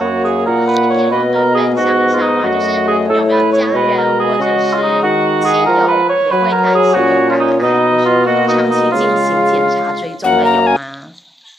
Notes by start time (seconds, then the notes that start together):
Already playing: F#2 A#3 F#4 C#5
0.24 G#4
0.46 A#2 A#4 F#5
0.67 B4
0.90 C#5
1.11 B2 B3 B4 D#5
1.35 A#4
1.54 G#4
1.76 G#2 B3 F#4 D#5
2.13 F4
2.22 D#4
2.43 F#2 A3 F#4
2.88 G#4
3.06 A2 A4 C#5
3.31 B4
3.52 C#5
3.72 B2 G#3 B4 D#5
3.97 A#4
4.20 G#4
4.36 C#3 D#5
4.41 F#4
4.73 F4
4.83 D#4
5.02 D#3 F#4 F#5
5.45 G#4
5.66 F3 A#4
5.88 B4
6.09 C#5
6.31 F#3 B4 C#5
6.52 A#4
6.74 G#4
6.93 C#4 F#4
6.97 A#2
7.30 F4
7.40 D#4
7.61 B2 B3 D#4 D#5
8.05 F4
8.26 A#3 F#4 D#5
8.48 D#4
8.69 D#4
8.91 C#3 G#3 F4 F5
10.24 F#2 A#3 A#4 F#5
10.45 A#5
10.67 G#5